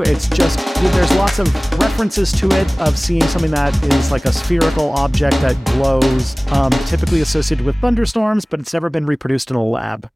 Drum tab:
CC |----------------|----------------|----------------|----------------|
HH |x-x-xxxxxxxxxxxx|x-x-xxx-x-x-xxx-|x-x-xxxxx-xxxxxx|x-x-xxx-x-x-xxx-|
CP |--------------x-|----------------|----------------|----------------|
SD |-o-oo-ooooooo---|-o-oo------oo--o|----o----o-ooo--|-o--o-------o---|
BD |o---------o-----|o---------o--o--|o-----o---o-----|o---------o--o--|

CC |----------------|x---------------|----------------|
HH |x-x-xxxxx-xxxxxx|----------------|----------------|
CP |----------------|----------------|----------------|
SD |o---o----o--oo--|----------------|----------------|
BD |o-----o---o-----|o---------------|----------------|